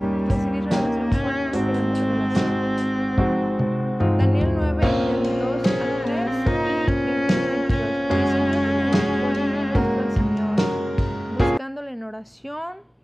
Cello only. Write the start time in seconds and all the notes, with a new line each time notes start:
Already playing: G3
0.72 A#3
1.14 C#4
1.54 C4
5.65 C#4
6.06 A#3
6.27 C4
6.47 D#4
6.88 C#4
7.71 C#4
9.78 A#3
10.19 G#3